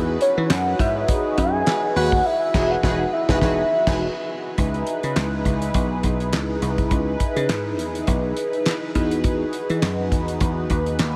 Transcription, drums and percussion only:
0.21 closed hi-hat
0.50 snare, clap, closed hi-hat
0.79 kick, closed hi-hat
1.08 kick, closed hi-hat
1.38 kick, closed hi-hat
1.66 snare, clap, closed hi-hat
1.97 open hi-hat
2.12 kick
2.54 kick, snare, crash
2.83 kick, snare
3.29 kick, snare
3.41 kick, snare
3.87 kick, snare, crash
4.58 kick, closed hi-hat
4.74 closed hi-hat
4.87 closed hi-hat
5.03 closed hi-hat
5.16 snare, clap, closed hi-hat
5.45 kick, closed hi-hat
5.62 closed hi-hat
5.74 kick, closed hi-hat
6.03 kick, closed hi-hat
6.20 closed hi-hat
6.33 snare, clap, closed hi-hat
6.62 closed hi-hat
6.78 kick, closed hi-hat
6.91 kick, closed hi-hat
7.20 kick, closed hi-hat
7.36 closed hi-hat
7.49 snare, clap, closed hi-hat
7.79 closed hi-hat
7.95 closed hi-hat
8.07 kick, closed hi-hat
8.37 closed hi-hat
8.53 closed hi-hat
8.66 snare, clap, closed hi-hat
8.95 kick, closed hi-hat
9.11 closed hi-hat
9.24 kick, closed hi-hat
9.53 closed hi-hat
9.70 closed hi-hat
9.82 snare, clap, closed hi-hat
10.12 kick, closed hi-hat
10.28 closed hi-hat
10.40 kick, closed hi-hat
10.70 kick, closed hi-hat
10.86 closed hi-hat
10.99 snare, clap, closed hi-hat

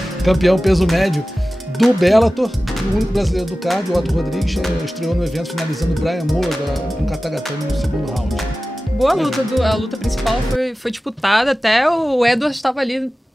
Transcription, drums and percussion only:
0.11 closed hi-hat
0.20 closed hi-hat
0.34 kick, cross-stick, closed hi-hat
0.58 closed hi-hat
0.66 kick, closed hi-hat
0.81 closed hi-hat
0.90 clap
1.04 closed hi-hat
1.13 closed hi-hat
1.28 closed hi-hat
1.37 kick
1.51 closed hi-hat
1.60 closed hi-hat
1.75 cross-stick, closed hi-hat
1.84 clap
1.98 closed hi-hat
2.07 closed hi-hat
2.21 cross-stick, closed hi-hat
2.45 closed hi-hat
2.54 kick, closed hi-hat
2.68 clap, closed hi-hat
2.77 clap
2.92 kick, closed hi-hat
3.01 closed hi-hat
3.15 closed hi-hat
3.24 kick
3.39 closed hi-hat
3.48 closed hi-hat
3.62 cross-stick, closed hi-hat
3.71 clap
3.86 closed hi-hat
3.95 closed hi-hat
4.09 kick, cross-stick, closed hi-hat
4.33 closed hi-hat
4.42 kick, closed hi-hat
4.56 closed hi-hat
4.65 clap
4.80 closed hi-hat
4.88 closed hi-hat
5.03 closed hi-hat
5.12 kick
5.26 closed hi-hat
5.35 closed hi-hat
5.50 cross-stick, closed hi-hat
5.59 clap
5.73 closed hi-hat
5.82 closed hi-hat
5.97 cross-stick, closed hi-hat
6.20 closed hi-hat
6.29 kick, closed hi-hat
6.43 clap, closed hi-hat
6.52 clap
6.67 kick, closed hi-hat
6.76 closed hi-hat
6.90 closed hi-hat
6.99 kick
7.14 closed hi-hat
7.23 closed hi-hat
7.37 cross-stick, closed hi-hat
7.46 clap
7.61 closed hi-hat
7.70 closed hi-hat
7.84 kick, cross-stick, closed hi-hat
8.08 closed hi-hat
8.16 kick, closed hi-hat
8.31 closed hi-hat
8.40 clap
8.54 closed hi-hat
8.63 closed hi-hat
8.78 closed hi-hat
8.87 kick
9.01 closed hi-hat
9.10 closed hi-hat
9.25 cross-stick, closed hi-hat
9.34 clap
9.48 closed hi-hat
9.57 closed hi-hat
9.71 cross-stick, closed hi-hat
9.95 closed hi-hat
10.04 kick, closed hi-hat
10.18 clap, closed hi-hat
10.27 clap
10.42 cross-stick, closed hi-hat
10.51 closed hi-hat

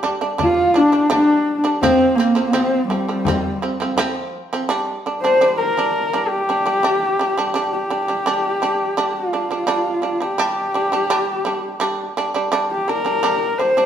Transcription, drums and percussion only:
0.04 frame drum
0.39 frame drum
0.93 frame drum
1.11 frame drum
1.82 frame drum
2.37 frame drum
2.54 frame drum
2.90 frame drum
3.25 frame drum
3.79 frame drum
3.97 frame drum

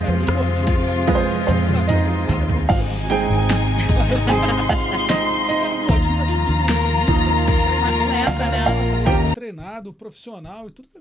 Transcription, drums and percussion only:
0.27 cross-stick, closed hi-hat
0.67 kick, closed hi-hat
0.88 cross-stick
1.07 kick, closed hi-hat, high tom
1.48 closed hi-hat, mid tom
1.68 mid tom
1.89 closed hi-hat, mid tom
2.29 closed hi-hat, floor tom
2.49 floor tom
2.69 kick, open hi-hat, crash
3.10 open hi-hat
3.49 snare, open hi-hat, tambourine
3.89 kick, open hi-hat
4.29 open hi-hat
4.69 kick, open hi-hat
5.09 snare, open hi-hat, tambourine
5.49 open hi-hat
5.89 kick, open hi-hat
6.28 open hi-hat
6.68 snare, open hi-hat, tambourine
7.07 kick, open hi-hat
7.48 kick, open hi-hat
7.88 open hi-hat
8.27 snare, open hi-hat, tambourine
8.67 open hi-hat
9.06 kick, open hi-hat

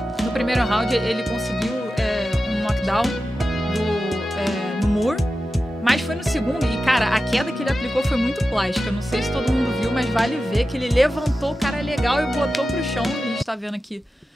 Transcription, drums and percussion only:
0.19 snare, closed hi-hat
0.55 kick, closed hi-hat
0.91 closed hi-hat
1.26 closed hi-hat
1.46 closed hi-hat
1.62 snare, closed hi-hat
1.97 kick, closed hi-hat
2.33 kick, closed hi-hat
2.69 kick, closed hi-hat
3.04 snare, closed hi-hat
3.40 kick, closed hi-hat
3.76 closed hi-hat
4.12 closed hi-hat
4.31 closed hi-hat
4.47 snare, closed hi-hat
4.82 kick, closed hi-hat
5.02 closed hi-hat
5.18 kick, closed hi-hat
5.54 kick, closed hi-hat
5.89 snare, closed hi-hat
6.26 kick, closed hi-hat
6.61 kick, closed hi-hat
6.97 closed hi-hat
7.17 closed hi-hat
7.33 snare, closed hi-hat
7.68 kick, closed hi-hat
8.04 kick, closed hi-hat
8.40 kick, closed hi-hat
8.76 snare, closed hi-hat
9.12 closed hi-hat
9.47 kick, closed hi-hat
9.83 closed hi-hat
10.03 closed hi-hat
10.19 snare, closed hi-hat
10.55 kick, closed hi-hat
10.91 kick, closed hi-hat
11.26 kick, closed hi-hat
11.62 snare, closed hi-hat
11.98 kick, closed hi-hat
12.33 closed hi-hat
12.69 closed hi-hat
12.89 closed hi-hat
13.05 snare, closed hi-hat

